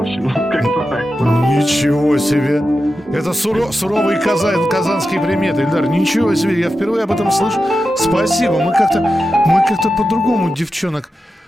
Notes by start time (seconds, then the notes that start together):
Already playing: G2 B3
0.34 G3 A3 B3 F4 E5
0.65 B4
0.78 D2 D3 D5
0.97 B4
1.12 A4
1.23 G3 A3 B3 E4 F4
1.43 G4
1.57 D4
1.69 D2
2.15 G3 A3 B3 F4
2.60 D2 D3
3.05 G3 A3 B3 F4
3.51 D2
3.95 F#3 C4 D4 E4 E5
4.26 B4
4.40 A1 D5
4.55 B4
4.70 A4
4.84 F#3 C4 D4 E4
5.02 F4
5.17 D4
5.30 A1
5.74 F#3 C4 D4 E4
6.19 A1 A2
6.65 F#3 C4 D4 E4
7.09 A1 F4
7.25 G4
7.40 A4
7.53 A3 B3 C#4 G4
7.70 A4
7.85 C5
7.99 E1 E2 A4
8.15 C5
8.31 F5
8.43 A3 B3 C#4 G4 C5
8.60 F5
8.74 G5
8.89 E1 E2 F5
9.04 G5
9.20 A5
9.34 A3 B3 C#4 G4 G#5
9.49 G5
9.64 A5
9.78 E1 A5
10.24 A3 B3 C#4 G4